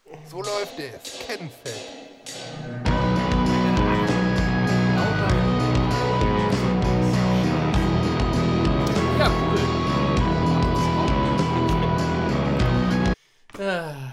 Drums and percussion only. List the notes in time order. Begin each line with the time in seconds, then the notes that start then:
0.44 closed hi-hat
1.05 closed hi-hat
1.66 closed hi-hat
2.27 closed hi-hat
2.86 kick, crash
3.02 tambourine
3.16 tambourine
3.31 kick, tambourine
3.46 tambourine, crash
3.77 kick
3.92 snare, tambourine
4.07 snare, tambourine, crash
4.23 tambourine
4.36 kick, tambourine
4.67 tambourine, crash
4.98 tambourine
5.14 tambourine
5.29 kick, crash
5.45 tambourine
5.60 tambourine
5.75 kick, tambourine
5.91 tambourine, crash
6.21 kick
6.37 snare, tambourine
6.51 snare, tambourine, crash
6.69 tambourine
6.82 kick, tambourine
7.13 tambourine, crash
7.43 tambourine
7.59 tambourine
7.74 kick, crash
7.88 tambourine
8.03 tambourine
8.20 kick, tambourine
8.33 tambourine, crash
8.65 kick
8.80 tambourine
8.95 snare, tambourine, crash
9.10 tambourine
9.26 kick, tambourine
9.56 tambourine, crash
9.87 tambourine
10.16 kick, tambourine, crash
10.32 tambourine
10.46 tambourine
10.63 kick, tambourine
10.76 tambourine, crash
11.07 kick, tambourine
11.23 snare, tambourine
11.38 snare, tambourine, crash
11.54 tambourine
11.69 kick
11.98 tambourine, crash
12.29 tambourine
12.44 tambourine
12.59 kick, crash
12.74 tambourine
12.91 tambourine
13.06 kick, tambourine